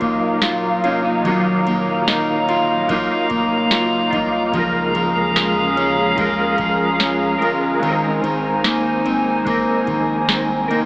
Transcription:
Already playing: F#3 A#3 D#4 F4 F5 A#5
0.01 D#1 A#3, kick, ride
0.42 F4, snare, ride, tambourine
0.83 F1 C#4 D#4 F4, ride
0.88 A#3
1.05 D#4
1.22 D#1 D#3 F#3 F5, ride
1.27 A#3 D#4 F4
1.67 A#3, ride
2.08 D#4, snare, ride, tambourine
2.49 D#1 F4, ride
2.88 F#3 A#3 D#4, kick, ride
2.93 F4
3.30 F1 A#3, kick, ride
3.71 F#1 F4, snare, ride, tambourine
4.10 C2 D#4 F4, kick, ride
4.15 A#3
4.51 C#2 C#3 F3 G#3 C#4 G#4 F5, kick, ride
4.57 F4 A#4
4.95 F3, ride
5.16 D#2
5.36 G#3, snare, ride, tambourine
5.77 C#4, ride
6.16 F3 G#3 F4, kick, ride
6.21 A#4
6.58 C#2 F3, kick, ride
7.00 C#4, snare, ride, tambourine
7.38 G1 G#3 F4 A#4, ride
7.44 G#3
7.79 G#1 D#3 G#3 C4 D#4 G#5, ride
7.84 D#4 C5
7.88 A#4
8.23 D#3, ride
8.64 A#3, snare, ride, tambourine
9.05 G#1 C4, ride
9.45 G#3 A#3 C4 D#4, kick, ride
9.50 A#4
9.87 A#1 D#3, kick, ride
10.29 C2 C4, snare, ride, tambourine
10.68 F1 A#3 D#4 A#4, ride
10.73 C4

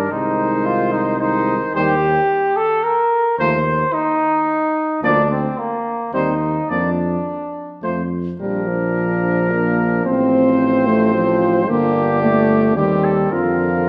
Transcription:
Already playing: D4
0.11 C2 D#3 G#3 D#4 C5
0.66 F4
0.92 D#4
1.20 D#3 G#3 D#4 C5
1.75 D#2 D#3 G3 G4 C5
2.56 A4
2.83 A#4
3.39 D#2 F3 A3 C5
3.93 D#4
5.03 D2 F3 A#3 D4 D5
5.30 C4
5.58 A#3
6.13 D#2 G3 C4 D#4 C5
6.69 F2 F3 A#3 D4 D5
7.83 F2 F3 A3 C5
8.39 A#1 F3 G3 D4 A#4
8.68 F3
9.51 A#3
10.05 A1 C4 C5
10.88 A3
11.15 F3
11.69 G1 D3 A#3 D4 G4
12.22 A3
12.76 D#2 D#3 G3 C4 G4
13.04 A4
13.32 F2 D3 F3 F4 A#4

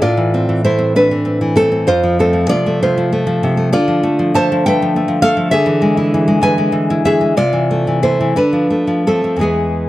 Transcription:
0.02 A2 F4 D5
0.17 E3
0.34 C4
0.49 E3
0.65 A3 E4 C5
0.78 C4
0.96 A3 D4 B4
1.11 E3
1.25 C4
1.41 E3
1.56 A3 C4 A4
1.72 C4
1.87 F2 F4 C5
2.03 F3
2.19 A3 C4 A4
2.33 F3
2.49 C3 F4 D5
2.66 A3
2.83 C3 F4 C5
2.97 F3
3.12 A3
3.27 F3
3.43 C3
3.57 A3
3.73 D3 F4 D5
3.88 F3
4.03 A3
4.19 F3
4.34 A3 C5 A5
4.52 F3
4.66 A3 B4 G5
4.82 F3
4.96 A3
5.08 F3
5.22 A3 A4 F5
5.37 F3
5.51 D3 G#4 E5
5.66 E3
5.82 G#3
5.97 E4
6.14 E3
6.28 G#3
6.41 E3 B4 G#5
6.58 G#3
6.72 E3
6.90 E4
7.05 E3 G#4 E5
7.21 G#3
7.37 C3 F4 D5
7.53 E3
7.71 A3
7.87 E3
8.03 A3 E4 C5
8.21 E3
8.36 D3 D4 B4
8.53 F3
8.70 A3
8.87 F3
9.07 A3 C4 A4
9.24 F3
9.36 E2 E3 G#3
9.41 B3 G#4

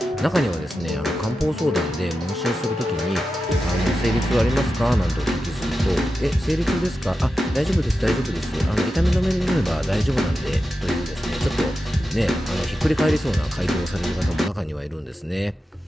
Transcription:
Already playing: riser
0.01 F#4, snare, closed hi-hat
0.18 kick, snare, closed hi-hat
0.36 snare, closed hi-hat
0.53 closed hi-hat
0.71 kick, closed hi-hat
0.80 tambourine
0.88 A4, kick, closed hi-hat, tambourine
1.06 snare, closed hi-hat
1.23 closed hi-hat, tambourine
1.41 closed hi-hat
1.58 A4, kick, closed hi-hat, tambourine
1.76 snare, closed hi-hat
1.85 snare, tambourine
1.94 closed hi-hat, tambourine
2.11 kick, closed hi-hat
2.21 tambourine
2.29 A4, closed hi-hat, tambourine
2.46 snare, closed hi-hat
2.55 tambourine
2.64 A4, kick, closed hi-hat, tambourine
2.81 A4, snare, closed hi-hat
2.99 A4, kick, snare, closed hi-hat, tambourine
3.16 A4, snare, closed hi-hat
3.26 tambourine
3.34 A4, closed hi-hat, tambourine
3.44 closed hi-hat
3.51 A1, kick, closed hi-hat, crash, ride, downlifter
3.61 snare, tambourine
3.69 closed hi-hat, ride, tambourine
3.78 snare
3.86 snare, closed hi-hat, ride
3.96 tambourine
4.04 snare, closed hi-hat, ride, tambourine
4.22 snare, closed hi-hat, ride
4.31 snare, ride
4.39 kick, closed hi-hat, tambourine
4.49 snare, ride
4.57 snare, closed hi-hat, ride
4.66 kick, snare, tambourine
4.74 snare, closed hi-hat, ride, tambourine
4.84 snare
4.92 kick, closed hi-hat, ride
5.02 snare, tambourine
5.10 closed hi-hat, ride, tambourine
5.19 snare
5.27 F#1, snare, closed hi-hat, ride
5.37 ride, tambourine
5.44 closed hi-hat, ride, tambourine
5.54 snare
5.62 snare, closed hi-hat, ride
5.71 snare, ride
5.79 A1, kick, snare, closed hi-hat, ride, tambourine
5.88 snare, ride
5.97 snare, closed hi-hat, ride
6.06 ride, tambourine
6.15 closed hi-hat, ride, tambourine
6.24 snare
6.32 kick, closed hi-hat, ride
6.42 snare, tambourine
6.50 closed hi-hat, ride, tambourine
6.60 snare
6.67 F#1, snare, closed hi-hat, ride
6.77 tambourine
6.85 closed hi-hat, ride, tambourine
7.02 closed hi-hat, ride
7.12 snare
7.19 kick, closed hi-hat, ride, tambourine
7.38 snare, closed hi-hat, ride
7.47 kick, snare, tambourine
7.55 snare, closed hi-hat, ride, tambourine
7.64 A1, snare
7.72 kick, closed hi-hat, ride
7.81 snare, tambourine
7.90 closed hi-hat, ride, tambourine
7.99 snare
8.07 F#1, snare, closed hi-hat, ride
8.17 ride, tambourine
8.25 closed hi-hat, ride, tambourine
8.34 snare
8.42 snare, closed hi-hat, ride
8.53 snare
8.60 kick, snare, closed hi-hat, ride, tambourine
8.70 snare
8.78 snare, closed hi-hat, ride
8.87 ride, tambourine
8.95 C#2, closed hi-hat, ride, tambourine
9.04 snare
9.12 G1, kick, closed hi-hat, ride
9.22 snare, tambourine
9.30 closed hi-hat, ride, tambourine
9.40 snare
9.47 snare, closed hi-hat, ride
9.57 tambourine
9.65 snare, closed hi-hat, ride, tambourine
9.82 snare, closed hi-hat, ride
9.92 snare, ride
10.00 kick, closed hi-hat, tambourine
10.09 snare, ride
10.17 snare, closed hi-hat, ride
10.27 kick, snare, tambourine
10.35 snare, closed hi-hat, ride, tambourine
10.45 snare
10.53 kick, closed hi-hat, ride
10.63 snare, tambourine
10.71 closed hi-hat, ride, tambourine
10.81 snare
10.88 D1, snare, closed hi-hat, ride
10.98 ride, tambourine
11.06 closed hi-hat, ride, tambourine
11.16 snare
11.23 snare, closed hi-hat, ride
11.32 snare, ride
11.41 G1, kick, snare, closed hi-hat, ride, tambourine
11.50 snare, ride
11.58 snare, closed hi-hat, ride
11.68 ride, tambourine
11.76 closed hi-hat, ride, tambourine
11.85 snare
11.93 kick, closed hi-hat, ride
12.03 snare, tambourine
12.11 closed hi-hat, ride, tambourine
12.20 snare
12.28 D1, snare, closed hi-hat, ride
12.38 tambourine
12.46 snare, closed hi-hat, ride, tambourine
12.51 snare, ride
12.55 snare, ride
12.59 snare, ride
12.63 closed hi-hat, ride
12.73 snare
12.81 kick, snare, closed hi-hat, ride, tambourine
12.98 snare, closed hi-hat, ride
13.08 kick, snare, ride, tambourine
13.16 closed hi-hat, tambourine
13.25 G1, snare, ride
13.33 kick, closed hi-hat, ride
13.43 snare, tambourine
13.51 closed hi-hat, ride, tambourine
13.60 snare
13.69 D1, snare, closed hi-hat, ride
13.78 ride, tambourine
13.86 closed hi-hat, ride, tambourine
13.96 snare, closed hi-hat
14.03 snare, closed hi-hat, ride
14.13 tambourine
14.21 kick, snare, closed hi-hat, ride, tambourine
14.31 snare, closed hi-hat
14.39 snare, closed hi-hat, ride

